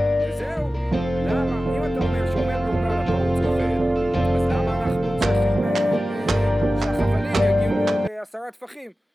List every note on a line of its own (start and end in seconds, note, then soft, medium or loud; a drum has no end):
0.00 0.50 G1 medium
0.00 0.21 G2 medium
0.00 0.21 D3 medium
0.00 0.18 F3 medium
0.00 0.19 A#3 medium
0.00 0.20 D4 medium
0.00 0.20 A#4 medium
0.20 0.39 F3 medium
0.20 0.39 A#3 medium
0.20 0.39 D4 medium
0.20 0.38 A#4 medium
0.39 0.75 F3 soft
0.39 0.75 A#3 medium
0.39 0.73 D4 medium
0.39 0.73 A#4 medium
0.57 0.89 C2 medium
0.74 0.91 F3 soft
0.74 0.93 A#3 soft
0.74 0.93 D4 soft
0.74 0.93 A#4 soft
0.91 1.88 F1 medium
0.91 3.04 F1 medium
0.91 3.04 F2 medium
0.91 5.17 A2 medium
0.91 5.17 C3 medium
0.91 1.19 F3 medium
0.91 5.17 F3 medium
0.91 1.27 F3 medium
0.91 1.20 C4 medium
0.91 3.05 C4 medium
0.91 1.28 C4 medium
0.91 5.17 F4 medium
0.91 1.29 F4 medium
0.91 1.20 A4 medium
0.91 1.29 A4 medium
0.91 1.20 C5 medium
1.28 1.47 F3 medium
1.28 1.56 F3 medium
1.28 1.47 C4 medium
1.28 1.56 C4 medium
1.28 1.47 F4 medium
1.28 1.56 A4 medium
1.28 1.46 A4 medium
1.28 1.56 D#5 medium
1.47 1.84 C4 soft
1.47 1.83 F4 soft
1.47 1.82 A4 medium
1.66 1.92 F3 medium
1.66 1.92 C4 medium
1.66 1.93 A4 medium
1.66 1.93 C5 medium
1.83 2.00 C4 soft
1.83 2.01 F4 soft
1.83 2.01 A4 medium
1.99 2.64 F1 medium
1.99 2.27 F3 medium
1.99 2.35 F3 medium
1.99 2.27 C4 medium
1.99 2.36 C4 medium
1.99 2.36 F4 medium
1.99 2.27 A4 medium
1.99 2.37 A4 medium
1.99 2.28 C5 medium
2.35 2.63 F3 medium
2.35 2.54 F3 medium
2.35 2.63 C4 medium
2.35 2.53 C4 medium
2.35 2.53 F4 medium
2.35 2.63 A4 medium
2.35 2.52 A4 medium
2.35 2.63 C5 medium
2.53 2.90 C4 soft
2.53 2.90 F4 medium
2.53 2.88 A4 medium
2.71 3.04 F1 medium
2.71 2.99 F3 medium
2.71 2.99 C4 medium
2.71 2.99 A4 medium
2.71 3.00 C5 medium
2.89 3.06 C4 soft
2.89 3.06 F4 soft
2.89 3.07 A4 soft
3.06 4.03 F1 medium
3.06 5.18 F1 medium
3.06 5.18 F2 medium
3.06 3.41 F3 medium
3.06 3.35 F3 medium
3.06 3.42 C4 medium
3.06 3.35 C4 medium
3.06 5.19 D4 medium
3.06 3.43 F4 medium
3.06 3.43 A4 medium
3.06 3.35 A4 medium
3.06 3.36 C5 medium
3.42 3.61 F3 medium
3.42 3.70 F3 medium
3.42 3.61 C4 medium
3.42 3.71 C4 medium
3.42 3.59 F4 medium
3.42 3.58 A4 medium
3.42 3.71 A4 medium
3.42 3.71 D5 medium
3.59 3.96 C4 soft
3.59 3.96 F4 medium
3.59 3.94 A4 medium
3.79 4.06 F3 medium
3.79 4.06 C4 medium
3.79 4.06 A4 medium
3.79 4.07 D5 medium
3.95 4.12 C4 soft
3.95 4.13 F4 medium
3.95 4.13 A4 medium
4.13 4.78 F1 medium
4.13 4.48 F3 medium
4.13 4.42 F3 medium
4.13 4.49 C4 medium
4.13 4.42 C4 medium
4.13 4.49 F4 medium
4.13 4.50 A4 medium
4.13 4.42 A4 medium
4.13 4.43 D5 medium
4.49 4.68 F3 medium
4.49 4.77 F3 medium
4.49 4.68 C4 medium
4.49 4.78 C4 medium
4.49 4.67 F4 medium
4.49 4.66 A4 medium
4.49 4.78 A4 medium
4.49 4.78 C5 medium
4.49 4.84 G5 medium
4.67 5.04 C4 soft
4.67 5.03 F4 medium
4.67 5.01 A4 medium
4.85 5.18 F1 medium
4.85 5.12 F3 medium
4.85 5.13 C4 medium
4.85 5.13 A4 medium
4.85 5.13 C5 medium
4.85 5.19 F5 medium
5.03 5.22 C4 soft
5.03 5.22 F4 medium
5.03 5.21 A4 medium
5.21 7.31 G1 medium
5.21 5.54 G1 medium
5.21 5.93 G2 medium
5.21 7.31 G2 medium
5.21 5.93 D3 medium
5.21 5.48 F3 medium
5.21 5.91 F3 medium
5.21 5.48 A#3 medium
5.21 5.91 A#3 medium
5.21 5.48 D4 medium
5.21 5.93 D4 medium
5.21 8.07 F4 medium
5.21 5.48 G4 medium
5.21 8.07 A#4 medium
5.21 5.49 A#4 medium
5.21 5.93 A#4 medium
5.21 7.33 D5 medium
5.21 8.07 G5 medium
5.21 clap medium
5.55 5.83 F3 medium
5.55 5.83 A#3 medium
5.55 5.84 D4 medium
5.55 5.84 G4 medium
5.55 5.84 C5 medium
5.76 clap medium
5.91 6.19 F3 medium
5.91 6.28 F3 medium
5.91 6.19 A#3 medium
5.91 6.27 A#3 medium
5.91 6.19 D4 medium
5.91 6.27 D4 medium
5.91 6.19 G4 medium
5.91 6.19 A#4 medium
5.91 6.26 A#4 medium
6.26 6.92 G1 loud
6.26 7.00 G2 medium
6.26 7.00 D3 medium
6.26 6.54 F3 medium
6.26 7.00 F3 medium
6.26 6.54 A#3 medium
6.26 6.99 A#3 medium
6.26 6.54 D4 medium
6.26 6.98 D4 medium
6.26 6.54 G4 medium
6.26 6.55 A#4 medium
6.26 6.97 A#4 medium
6.26 clap medium
6.61 6.89 F3 medium
6.61 6.89 A#3 medium
6.61 6.90 D4 medium
6.61 6.90 G4 medium
6.61 6.90 A#4 medium
6.82 clap medium
6.98 7.15 G1 loud
6.98 7.25 F3 medium
6.98 7.33 F3 soft
6.98 7.25 A#3 medium
6.98 7.34 A#3 soft
6.98 7.34 D4 medium
6.98 7.26 D4 medium
6.98 7.26 G4 medium
6.98 7.35 A#4 medium
6.98 7.26 A#4 medium
7.33 8.07 G1 medium
7.33 7.66 G1 medium
7.33 8.05 G2 medium
7.33 8.07 G2 medium
7.33 8.06 D3 medium
7.33 7.60 F3 medium
7.33 8.05 F3 medium
7.33 7.61 A#3 medium
7.33 8.05 A#3 medium
7.33 7.61 D4 medium
7.33 8.06 D4 medium
7.33 7.61 G4 medium
7.33 7.62 A#4 medium
7.33 8.06 A#4 medium
7.33 8.07 C5 medium
7.33 clap medium
7.69 7.97 F3 medium
7.69 7.96 A#3 medium
7.69 7.97 D4 medium
7.69 7.97 G4 medium
7.69 7.97 C5 medium
7.88 clap medium